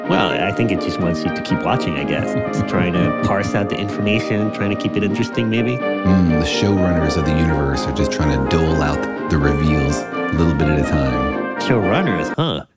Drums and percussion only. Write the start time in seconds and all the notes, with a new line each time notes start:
0.04 concert bass drum, snare
0.16 snare
0.29 snare
0.53 concert bass drum, snare
1.00 concert bass drum, snare
1.25 snare
1.38 snare
1.49 concert bass drum, snare
1.85 snare
1.97 concert bass drum, snare, crash
2.09 snare
2.20 snare
2.45 concert bass drum, snare
2.93 concert bass drum, snare
3.17 snare
3.29 snare
3.42 concert bass drum, snare
3.77 snare
3.89 concert bass drum, snare
4.01 snare
4.13 snare
4.36 concert bass drum, snare
4.84 concert bass drum, snare
5.32 concert bass drum, snare
5.80 concert bass drum, snare, crash
5.93 snare
6.04 snare
6.28 concert bass drum, snare
6.52 snare
6.65 snare
6.77 concert bass drum, snare
6.89 snare
7.01 snare
7.24 concert bass drum, snare
7.36 snare
7.48 snare
7.72 concert bass drum, snare
7.84 snare
7.97 snare
8.20 concert bass drum, snare
8.45 snare
8.57 snare
8.69 concert bass drum, snare
8.81 snare
8.93 snare
9.16 concert bass drum, snare
9.28 snare
9.40 snare
9.64 concert bass drum, snare, crash
9.76 snare
9.87 snare
10.12 concert bass drum, snare
10.36 snare
10.48 snare
10.61 concert bass drum, snare
10.73 snare
10.85 snare
11.08 concert bass drum, snare
11.21 snare
11.33 snare
11.57 concert bass drum, snare
11.70 snare
11.82 snare
12.05 concert bass drum, snare
12.30 snare